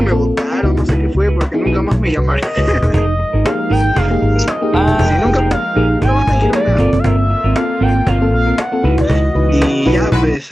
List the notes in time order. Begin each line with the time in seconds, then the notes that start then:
Already playing: G1
0.00 C4 F4 A#4
0.11 A#1 A#3 C4 F4 A4, muted clean electric guitar stroke, cajon slap
0.25 muted clean electric guitar stroke, cajon slap
0.37 muted clean electric guitar stroke, cajon slap
0.51 C4 F4 A#4, cajon slap
0.62 C#2 B3 D#4 E4 F#4, muted clean electric guitar stroke, cajon slap
0.77 muted clean electric guitar stroke, cajon bass
0.88 C#2 E4 F#4 B4, cajon bass
1.14 C#2, muted clean electric guitar stroke, cajon slap
1.28 E4 F#4 B4, cajon slap
1.39 muted clean electric guitar stroke, cajon slap
1.54 B3 D#4 E4 G#4, muted clean electric guitar stroke, cajon slap
1.65 B1 E4 F#4 B4, cajon slap
1.79 muted clean electric guitar stroke, cajon slap
1.91 B1, muted clean electric guitar stroke, cajon bass
2.05 E4 F#4 B4
2.16 C2 F#4 B4, muted clean electric guitar stroke, cajon slap
2.30 G#4 C#5, muted clean electric guitar stroke, cajon slap
2.42 A#4 D#5, muted clean electric guitar stroke, cajon slap
2.56 C#2 E4 F#4 G#4 B4 C#5
2.67 D#1 F#4 B4, muted clean electric guitar stroke, cajon bass
2.82 E1 D#4 G#4, muted clean electric guitar stroke, cajon bass
2.93 F1 F3 G#3 D#4 G#4 A#4 D#5, cajon bass
3.08 muted clean electric guitar stroke
3.19 muted clean electric guitar stroke, cajon slap
3.33 G#1 D#4 G#4 A#4, cajon slap
3.45 A#3 D#4 G4 G#4 F5, cajon slap
3.59 muted clean electric guitar stroke, cajon slap
3.70 G#1 D#4 G#4 A#4 G5
3.84 muted clean electric guitar stroke, cajon slap
3.95 F1 D#4 G#4 A#4 F5, cajon bass
4.10 A#3 D#4 G4 G#4, muted clean electric guitar stroke, cajon slap
4.22 G#1, muted clean electric guitar stroke, cajon slap
4.36 D#4 G#4 A#4, cajon slap
4.47 D#5, muted clean electric guitar stroke, cajon slap
4.61 A#3 D#4 G4 G#4, muted clean electric guitar stroke, cajon slap
4.73 E1 D#4 G#4 A#4 G5, cajon slap
4.87 muted clean electric guitar stroke, cajon bass
4.98 F1 D#4 G#4 A#4, cajon bass
5.13 muted clean electric guitar stroke
5.24 F1 A#3 D#4 G4 G#4, muted clean electric guitar stroke, cajon slap
5.39 D#4 G#4 A#4, cajon slap
5.51 F5, cajon slap
5.64 muted clean electric guitar stroke, cajon slap
5.75 A#1 A#3 D#4 G4 G#4 A#4
5.90 muted clean electric guitar stroke, cajon slap
6.02 G#1 D#4 G#4 A#4 G#5, cajon bass
6.16 muted clean electric guitar stroke
6.27 G#1, muted clean electric guitar stroke, cajon bass
6.42 A#3 D#4 G4 G#4 A#4, cajon slap
6.53 D5, muted clean electric guitar stroke, cajon slap
6.67 A#1, muted clean electric guitar stroke, cajon slap
6.78 G1 A#3 C4 F4 A4 A#4, cajon bass
6.93 F#1, muted clean electric guitar stroke, cajon bass
6.99 F5
7.04 G1 C4 F4 A#4 E5, cajon bass
7.19 muted clean electric guitar stroke
7.29 muted clean electric guitar stroke, cajon slap
7.44 G#1 C4 F4 A#4, cajon slap
7.55 A#3 C4 F4 A4 F5, cajon slap
7.70 muted clean electric guitar stroke, cajon slap
7.81 G#1 C4 F4 A#4 G5
7.95 muted clean electric guitar stroke, cajon slap
8.06 G1 C4 F4 A#4 F5, cajon bass
8.21 A#3 C4 F4 A4, muted clean electric guitar stroke, cajon slap
8.32 A#1 F5, muted clean electric guitar stroke, cajon slap
8.46 C4 F4 A#4, cajon slap
8.53 F5
8.58 F#5, muted clean electric guitar stroke, cajon slap
8.72 A#3 C4 F4 A4, muted clean electric guitar stroke, cajon slap
8.83 C#2 C#3 E3 B3 D#4 E4 F#4 B4 D#5, cajon slap
8.98 D#5, muted clean electric guitar stroke, cajon bass
9.09 C#2 E4 F#4 B4, cajon bass
9.23 muted clean electric guitar stroke, cajon slap
9.35 C#2 D#4 E4 F#4 B4, muted clean electric guitar stroke, cajon slap
9.49 E4 F#4 B4, cajon slap
9.62 cajon slap
9.75 muted clean electric guitar stroke, cajon slap
9.86 B1 D#4 E4 F#4 B4, cajon slap
10.01 muted clean electric guitar stroke, cajon slap
10.12 B1 G#3 E4 F#4 B4, cajon bass
10.26 muted clean electric guitar stroke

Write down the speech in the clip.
me votaron, no sé qué fue, porque nunca más me llamaron. ¿Sí? Ah, Sí, nunca, nunca más me dijeron nada. Y ya, pues,